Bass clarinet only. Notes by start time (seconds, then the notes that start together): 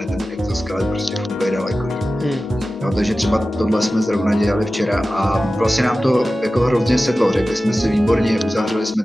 0.08 F#2
0.39 G#2
0.50 E2
0.69 F#2
0.80 G#2
1.11 G#2
1.71 B2
2.02 C#3
2.51 B2
2.81 C#3
2.92 C#2
3.11 D#2
3.23 E2
3.53 E2
4.13 F#2
4.43 G#2
4.93 F#2
5.23 G#2
5.34 A2
5.54 G#2
5.65 A2
5.95 A2
6.56 B2
6.87 C#3
7.36 A2
7.67 B2
7.77 D#2
7.97 E2
8.08 F#2
8.38 F#2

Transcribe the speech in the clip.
ne ten exoskelet prostě funguje daleko líp. Hmm. Jo, takže třeba tohle jsme zrovna dělali včera a vlastně nám to jako hrozně sedlo. Řekli jsme si výborně, uzavřeli jsme